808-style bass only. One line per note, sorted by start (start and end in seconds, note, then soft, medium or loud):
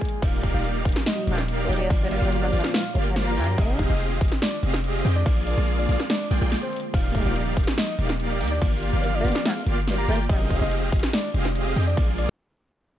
0.22 0.52 D#1 loud
0.54 0.83 D#1 loud
0.85 0.93 D#1 loud
1.27 1.67 D#1 loud
1.69 1.88 D#1 loud
1.90 2.20 G1 loud
2.22 2.51 G1 loud
2.53 2.61 G1 loud
2.95 3.39 G1 loud
3.37 3.56 G2 loud
3.58 3.88 F1 loud
3.90 4.19 F1 loud
4.21 4.29 F1 loud
4.63 5.03 F1 loud
5.05 5.24 F2 loud
5.26 5.55 A#1 loud
5.58 5.87 A#1 medium
5.89 5.97 A#1 medium
6.31 6.39 A#1 medium
6.42 6.55 A#1 medium
6.94 7.23 D#1 loud
7.25 7.55 D#1 loud
7.57 7.65 D#1 medium
7.99 8.42 D#1 loud
8.41 8.60 D#2 loud
8.62 8.91 G1 loud
8.93 9.23 G1 loud
9.25 9.32 G1 loud
9.67 10.06 G1 medium
10.08 10.27 G1 loud
10.29 10.59 F1 loud
10.61 10.90 F1 loud
10.92 11.00 F1 loud
11.34 11.74 F1 loud
11.76 11.95 F2 medium
11.97 12.27 A#1 loud